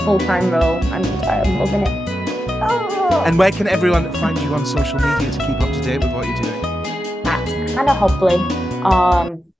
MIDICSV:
0, 0, Header, 1, 5, 480
1, 0, Start_track
1, 0, Tempo, 415225
1, 2154, Time_signature, 5, 2, 24, 8
1, 10736, End_track
2, 0, Start_track
2, 0, Title_t, "Clean electric guitar"
2, 0, Program_c, 0, 27
2, 0, Note_on_c, 0, 73, 73
2, 223, Note_on_c, 0, 71, 71
2, 232, Note_off_c, 0, 73, 0
2, 709, Note_off_c, 0, 71, 0
2, 709, Note_on_c, 0, 76, 81
2, 944, Note_off_c, 0, 76, 0
2, 944, Note_on_c, 0, 73, 73
2, 1418, Note_off_c, 0, 73, 0
2, 1423, Note_on_c, 0, 76, 81
2, 1668, Note_off_c, 0, 76, 0
2, 1668, Note_on_c, 0, 68, 78
2, 2151, Note_off_c, 0, 68, 0
2, 2151, Note_on_c, 0, 75, 91
2, 2392, Note_off_c, 0, 75, 0
2, 2397, Note_on_c, 0, 71, 76
2, 2875, Note_off_c, 0, 71, 0
2, 2879, Note_on_c, 0, 75, 72
2, 3116, Note_off_c, 0, 75, 0
2, 3120, Note_on_c, 0, 68, 74
2, 3596, Note_off_c, 0, 68, 0
2, 3599, Note_on_c, 0, 71, 80
2, 3836, Note_off_c, 0, 71, 0
2, 4327, Note_on_c, 0, 75, 76
2, 4787, Note_off_c, 0, 75, 0
2, 4792, Note_on_c, 0, 73, 76
2, 5040, Note_off_c, 0, 73, 0
2, 5040, Note_on_c, 0, 71, 73
2, 5510, Note_off_c, 0, 71, 0
2, 5515, Note_on_c, 0, 76, 77
2, 5764, Note_off_c, 0, 76, 0
2, 5764, Note_on_c, 0, 73, 70
2, 6236, Note_off_c, 0, 73, 0
2, 6241, Note_on_c, 0, 76, 72
2, 6477, Note_off_c, 0, 76, 0
2, 6482, Note_on_c, 0, 68, 76
2, 6956, Note_on_c, 0, 76, 84
2, 6958, Note_off_c, 0, 68, 0
2, 7195, Note_off_c, 0, 76, 0
2, 7202, Note_on_c, 0, 71, 75
2, 7674, Note_on_c, 0, 75, 69
2, 7678, Note_off_c, 0, 71, 0
2, 7914, Note_off_c, 0, 75, 0
2, 7916, Note_on_c, 0, 68, 79
2, 8395, Note_off_c, 0, 68, 0
2, 8401, Note_on_c, 0, 71, 85
2, 8627, Note_off_c, 0, 71, 0
2, 8632, Note_on_c, 0, 68, 77
2, 9108, Note_on_c, 0, 75, 72
2, 9113, Note_off_c, 0, 68, 0
2, 9591, Note_off_c, 0, 75, 0
2, 9599, Note_on_c, 0, 73, 72
2, 9844, Note_off_c, 0, 73, 0
2, 9844, Note_on_c, 0, 71, 78
2, 10310, Note_off_c, 0, 71, 0
2, 10314, Note_on_c, 0, 76, 87
2, 10553, Note_off_c, 0, 76, 0
2, 10553, Note_on_c, 0, 73, 78
2, 10736, Note_off_c, 0, 73, 0
2, 10736, End_track
3, 0, Start_track
3, 0, Title_t, "Clean electric guitar"
3, 0, Program_c, 1, 27
3, 0, Note_on_c, 1, 49, 73
3, 0, Note_on_c, 1, 59, 54
3, 265, Note_on_c, 1, 66, 57
3, 483, Note_on_c, 1, 61, 54
3, 721, Note_off_c, 1, 59, 0
3, 726, Note_on_c, 1, 59, 59
3, 953, Note_off_c, 1, 61, 0
3, 967, Note_on_c, 1, 61, 54
3, 1209, Note_off_c, 1, 66, 0
3, 1222, Note_on_c, 1, 66, 61
3, 1440, Note_off_c, 1, 61, 0
3, 1459, Note_on_c, 1, 61, 56
3, 1673, Note_off_c, 1, 49, 0
3, 1686, Note_on_c, 1, 49, 71
3, 1929, Note_off_c, 1, 59, 0
3, 1934, Note_on_c, 1, 59, 58
3, 2131, Note_off_c, 1, 49, 0
3, 2137, Note_off_c, 1, 61, 0
3, 2139, Note_off_c, 1, 66, 0
3, 2164, Note_on_c, 1, 47, 70
3, 2410, Note_off_c, 1, 59, 0
3, 2415, Note_on_c, 1, 57, 63
3, 2650, Note_on_c, 1, 66, 61
3, 2882, Note_on_c, 1, 63, 56
3, 3114, Note_off_c, 1, 57, 0
3, 3128, Note_on_c, 1, 57, 61
3, 3350, Note_off_c, 1, 63, 0
3, 3364, Note_on_c, 1, 63, 54
3, 3590, Note_off_c, 1, 66, 0
3, 3594, Note_on_c, 1, 69, 59
3, 3839, Note_off_c, 1, 63, 0
3, 3851, Note_on_c, 1, 63, 54
3, 4054, Note_off_c, 1, 47, 0
3, 4068, Note_on_c, 1, 47, 70
3, 4311, Note_off_c, 1, 57, 0
3, 4325, Note_on_c, 1, 57, 57
3, 4521, Note_off_c, 1, 47, 0
3, 4525, Note_off_c, 1, 69, 0
3, 4530, Note_off_c, 1, 57, 0
3, 4533, Note_off_c, 1, 63, 0
3, 4543, Note_on_c, 1, 49, 70
3, 4556, Note_on_c, 1, 52, 61
3, 4565, Note_on_c, 1, 59, 56
3, 4573, Note_on_c, 1, 61, 66
3, 4584, Note_on_c, 1, 64, 61
3, 4782, Note_off_c, 1, 59, 0
3, 4787, Note_on_c, 1, 59, 57
3, 5042, Note_off_c, 1, 64, 0
3, 5046, Note_on_c, 1, 66, 60
3, 5260, Note_off_c, 1, 61, 0
3, 5274, Note_on_c, 1, 61, 53
3, 5513, Note_off_c, 1, 59, 0
3, 5518, Note_on_c, 1, 59, 62
3, 5742, Note_off_c, 1, 61, 0
3, 5756, Note_on_c, 1, 61, 50
3, 5991, Note_off_c, 1, 66, 0
3, 6005, Note_on_c, 1, 66, 57
3, 6235, Note_off_c, 1, 61, 0
3, 6248, Note_on_c, 1, 61, 59
3, 6461, Note_off_c, 1, 49, 0
3, 6475, Note_on_c, 1, 49, 74
3, 6722, Note_off_c, 1, 59, 0
3, 6727, Note_on_c, 1, 59, 53
3, 6925, Note_off_c, 1, 49, 0
3, 6931, Note_off_c, 1, 66, 0
3, 6932, Note_off_c, 1, 61, 0
3, 6953, Note_on_c, 1, 40, 72
3, 7184, Note_off_c, 1, 59, 0
3, 7188, Note_on_c, 1, 56, 58
3, 7423, Note_on_c, 1, 68, 64
3, 7662, Note_on_c, 1, 63, 53
3, 7697, Note_off_c, 1, 52, 0
3, 7885, Note_off_c, 1, 56, 0
3, 7890, Note_on_c, 1, 56, 58
3, 8134, Note_off_c, 1, 63, 0
3, 8148, Note_on_c, 1, 63, 55
3, 8379, Note_off_c, 1, 68, 0
3, 8393, Note_on_c, 1, 68, 60
3, 8606, Note_off_c, 1, 63, 0
3, 8620, Note_on_c, 1, 63, 63
3, 8848, Note_off_c, 1, 40, 0
3, 8862, Note_on_c, 1, 40, 74
3, 9097, Note_off_c, 1, 56, 0
3, 9111, Note_on_c, 1, 56, 54
3, 9318, Note_off_c, 1, 63, 0
3, 9324, Note_off_c, 1, 56, 0
3, 9325, Note_off_c, 1, 68, 0
3, 9333, Note_on_c, 1, 49, 75
3, 9348, Note_off_c, 1, 40, 0
3, 9581, Note_on_c, 1, 59, 61
3, 9821, Note_on_c, 1, 66, 60
3, 10069, Note_on_c, 1, 61, 56
3, 10321, Note_off_c, 1, 59, 0
3, 10326, Note_on_c, 1, 59, 62
3, 10534, Note_off_c, 1, 61, 0
3, 10548, Note_on_c, 1, 61, 58
3, 10736, Note_off_c, 1, 49, 0
3, 10736, Note_off_c, 1, 59, 0
3, 10736, Note_off_c, 1, 61, 0
3, 10736, Note_off_c, 1, 66, 0
3, 10736, End_track
4, 0, Start_track
4, 0, Title_t, "Picked electric bass"
4, 0, Program_c, 2, 34
4, 0, Note_on_c, 2, 40, 83
4, 404, Note_off_c, 2, 40, 0
4, 464, Note_on_c, 2, 47, 94
4, 677, Note_off_c, 2, 47, 0
4, 1197, Note_on_c, 2, 32, 93
4, 1292, Note_off_c, 2, 32, 0
4, 1299, Note_on_c, 2, 37, 83
4, 1410, Note_off_c, 2, 37, 0
4, 1420, Note_on_c, 2, 32, 83
4, 1738, Note_off_c, 2, 32, 0
4, 1782, Note_on_c, 2, 37, 87
4, 2099, Note_off_c, 2, 37, 0
4, 2148, Note_on_c, 2, 35, 105
4, 2254, Note_off_c, 2, 35, 0
4, 2389, Note_on_c, 2, 42, 86
4, 2599, Note_off_c, 2, 42, 0
4, 2851, Note_on_c, 2, 35, 80
4, 3069, Note_off_c, 2, 35, 0
4, 3582, Note_on_c, 2, 42, 91
4, 3795, Note_off_c, 2, 42, 0
4, 3818, Note_on_c, 2, 35, 86
4, 3928, Note_off_c, 2, 35, 0
4, 3955, Note_on_c, 2, 33, 77
4, 4162, Note_off_c, 2, 33, 0
4, 4298, Note_on_c, 2, 44, 84
4, 4513, Note_off_c, 2, 44, 0
4, 4549, Note_on_c, 2, 37, 90
4, 4655, Note_off_c, 2, 37, 0
4, 4787, Note_on_c, 2, 40, 83
4, 5206, Note_off_c, 2, 40, 0
4, 5261, Note_on_c, 2, 47, 87
4, 5475, Note_off_c, 2, 47, 0
4, 5979, Note_on_c, 2, 32, 89
4, 6089, Note_off_c, 2, 32, 0
4, 6101, Note_on_c, 2, 37, 80
4, 6210, Note_off_c, 2, 37, 0
4, 6224, Note_on_c, 2, 32, 87
4, 6541, Note_off_c, 2, 32, 0
4, 6585, Note_on_c, 2, 39, 81
4, 6901, Note_off_c, 2, 39, 0
4, 6956, Note_on_c, 2, 40, 93
4, 7059, Note_off_c, 2, 40, 0
4, 7183, Note_on_c, 2, 35, 81
4, 7396, Note_off_c, 2, 35, 0
4, 7658, Note_on_c, 2, 40, 86
4, 7873, Note_off_c, 2, 40, 0
4, 8372, Note_on_c, 2, 35, 98
4, 8590, Note_off_c, 2, 35, 0
4, 8617, Note_on_c, 2, 40, 82
4, 8729, Note_off_c, 2, 40, 0
4, 8734, Note_on_c, 2, 39, 80
4, 8951, Note_off_c, 2, 39, 0
4, 9093, Note_on_c, 2, 35, 84
4, 9311, Note_off_c, 2, 35, 0
4, 9339, Note_on_c, 2, 37, 90
4, 9450, Note_off_c, 2, 37, 0
4, 9583, Note_on_c, 2, 40, 85
4, 10005, Note_off_c, 2, 40, 0
4, 10068, Note_on_c, 2, 47, 103
4, 10279, Note_off_c, 2, 47, 0
4, 10736, End_track
5, 0, Start_track
5, 0, Title_t, "Drums"
5, 227, Note_on_c, 9, 42, 97
5, 231, Note_on_c, 9, 38, 107
5, 342, Note_off_c, 9, 42, 0
5, 347, Note_off_c, 9, 38, 0
5, 471, Note_on_c, 9, 42, 67
5, 476, Note_on_c, 9, 38, 32
5, 587, Note_off_c, 9, 42, 0
5, 592, Note_off_c, 9, 38, 0
5, 711, Note_on_c, 9, 36, 99
5, 716, Note_on_c, 9, 42, 95
5, 721, Note_on_c, 9, 38, 32
5, 827, Note_off_c, 9, 36, 0
5, 832, Note_off_c, 9, 42, 0
5, 836, Note_off_c, 9, 38, 0
5, 951, Note_on_c, 9, 36, 81
5, 954, Note_on_c, 9, 42, 75
5, 959, Note_on_c, 9, 38, 34
5, 1067, Note_off_c, 9, 36, 0
5, 1070, Note_off_c, 9, 42, 0
5, 1075, Note_off_c, 9, 38, 0
5, 1195, Note_on_c, 9, 42, 92
5, 1199, Note_on_c, 9, 38, 105
5, 1310, Note_off_c, 9, 42, 0
5, 1315, Note_off_c, 9, 38, 0
5, 1433, Note_on_c, 9, 42, 64
5, 1438, Note_on_c, 9, 38, 32
5, 1549, Note_off_c, 9, 42, 0
5, 1553, Note_off_c, 9, 38, 0
5, 1670, Note_on_c, 9, 36, 109
5, 1671, Note_on_c, 9, 42, 96
5, 1675, Note_on_c, 9, 38, 33
5, 1786, Note_off_c, 9, 36, 0
5, 1786, Note_off_c, 9, 42, 0
5, 1791, Note_off_c, 9, 38, 0
5, 1912, Note_on_c, 9, 42, 63
5, 1917, Note_on_c, 9, 38, 34
5, 2028, Note_off_c, 9, 42, 0
5, 2032, Note_off_c, 9, 38, 0
5, 2147, Note_on_c, 9, 36, 105
5, 2148, Note_on_c, 9, 42, 84
5, 2263, Note_off_c, 9, 36, 0
5, 2263, Note_off_c, 9, 42, 0
5, 2387, Note_on_c, 9, 42, 64
5, 2502, Note_off_c, 9, 42, 0
5, 2620, Note_on_c, 9, 42, 86
5, 2625, Note_on_c, 9, 38, 115
5, 2736, Note_off_c, 9, 42, 0
5, 2741, Note_off_c, 9, 38, 0
5, 2872, Note_on_c, 9, 42, 60
5, 2987, Note_off_c, 9, 42, 0
5, 3106, Note_on_c, 9, 42, 88
5, 3221, Note_off_c, 9, 42, 0
5, 3348, Note_on_c, 9, 42, 67
5, 3352, Note_on_c, 9, 38, 36
5, 3463, Note_off_c, 9, 42, 0
5, 3468, Note_off_c, 9, 38, 0
5, 3597, Note_on_c, 9, 42, 84
5, 3602, Note_on_c, 9, 38, 105
5, 3713, Note_off_c, 9, 42, 0
5, 3717, Note_off_c, 9, 38, 0
5, 3841, Note_on_c, 9, 42, 69
5, 3957, Note_off_c, 9, 42, 0
5, 4069, Note_on_c, 9, 42, 94
5, 4185, Note_off_c, 9, 42, 0
5, 4318, Note_on_c, 9, 42, 71
5, 4433, Note_off_c, 9, 42, 0
5, 4549, Note_on_c, 9, 42, 97
5, 4553, Note_on_c, 9, 36, 104
5, 4665, Note_off_c, 9, 42, 0
5, 4668, Note_off_c, 9, 36, 0
5, 4796, Note_on_c, 9, 42, 76
5, 4911, Note_off_c, 9, 42, 0
5, 5039, Note_on_c, 9, 42, 93
5, 5043, Note_on_c, 9, 38, 112
5, 5154, Note_off_c, 9, 42, 0
5, 5159, Note_off_c, 9, 38, 0
5, 5288, Note_on_c, 9, 42, 63
5, 5404, Note_off_c, 9, 42, 0
5, 5524, Note_on_c, 9, 36, 100
5, 5537, Note_on_c, 9, 42, 92
5, 5640, Note_off_c, 9, 36, 0
5, 5653, Note_off_c, 9, 42, 0
5, 5764, Note_on_c, 9, 36, 75
5, 5771, Note_on_c, 9, 42, 68
5, 5776, Note_on_c, 9, 38, 37
5, 5880, Note_off_c, 9, 36, 0
5, 5887, Note_off_c, 9, 42, 0
5, 5892, Note_off_c, 9, 38, 0
5, 6006, Note_on_c, 9, 42, 78
5, 6011, Note_on_c, 9, 38, 108
5, 6122, Note_off_c, 9, 42, 0
5, 6126, Note_off_c, 9, 38, 0
5, 6246, Note_on_c, 9, 42, 64
5, 6362, Note_off_c, 9, 42, 0
5, 6480, Note_on_c, 9, 36, 106
5, 6486, Note_on_c, 9, 42, 89
5, 6596, Note_off_c, 9, 36, 0
5, 6601, Note_off_c, 9, 42, 0
5, 6730, Note_on_c, 9, 42, 63
5, 6845, Note_off_c, 9, 42, 0
5, 6960, Note_on_c, 9, 36, 105
5, 6960, Note_on_c, 9, 42, 82
5, 7075, Note_off_c, 9, 36, 0
5, 7075, Note_off_c, 9, 42, 0
5, 7196, Note_on_c, 9, 42, 64
5, 7311, Note_off_c, 9, 42, 0
5, 7434, Note_on_c, 9, 42, 96
5, 7438, Note_on_c, 9, 38, 110
5, 7549, Note_off_c, 9, 42, 0
5, 7554, Note_off_c, 9, 38, 0
5, 7672, Note_on_c, 9, 42, 61
5, 7787, Note_off_c, 9, 42, 0
5, 7912, Note_on_c, 9, 42, 91
5, 7916, Note_on_c, 9, 38, 35
5, 8027, Note_off_c, 9, 42, 0
5, 8032, Note_off_c, 9, 38, 0
5, 8143, Note_on_c, 9, 42, 76
5, 8258, Note_off_c, 9, 42, 0
5, 8379, Note_on_c, 9, 42, 95
5, 8384, Note_on_c, 9, 38, 104
5, 8495, Note_off_c, 9, 42, 0
5, 8499, Note_off_c, 9, 38, 0
5, 8626, Note_on_c, 9, 42, 73
5, 8742, Note_off_c, 9, 42, 0
5, 8871, Note_on_c, 9, 42, 103
5, 8876, Note_on_c, 9, 38, 35
5, 8987, Note_off_c, 9, 42, 0
5, 8991, Note_off_c, 9, 38, 0
5, 9113, Note_on_c, 9, 42, 69
5, 9117, Note_on_c, 9, 38, 34
5, 9228, Note_off_c, 9, 42, 0
5, 9233, Note_off_c, 9, 38, 0
5, 9345, Note_on_c, 9, 36, 107
5, 9349, Note_on_c, 9, 42, 94
5, 9460, Note_off_c, 9, 36, 0
5, 9464, Note_off_c, 9, 42, 0
5, 9588, Note_on_c, 9, 42, 68
5, 9703, Note_off_c, 9, 42, 0
5, 9823, Note_on_c, 9, 42, 91
5, 9828, Note_on_c, 9, 38, 109
5, 9939, Note_off_c, 9, 42, 0
5, 9943, Note_off_c, 9, 38, 0
5, 10067, Note_on_c, 9, 42, 66
5, 10182, Note_off_c, 9, 42, 0
5, 10297, Note_on_c, 9, 42, 85
5, 10302, Note_on_c, 9, 38, 35
5, 10303, Note_on_c, 9, 36, 109
5, 10413, Note_off_c, 9, 42, 0
5, 10418, Note_off_c, 9, 36, 0
5, 10418, Note_off_c, 9, 38, 0
5, 10540, Note_on_c, 9, 42, 71
5, 10544, Note_on_c, 9, 36, 83
5, 10655, Note_off_c, 9, 42, 0
5, 10659, Note_off_c, 9, 36, 0
5, 10736, End_track
0, 0, End_of_file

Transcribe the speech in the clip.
full time role, and I am loving it. And where can everyone find you on social media to keep up to date with what you're doing? At Hannah Hobley on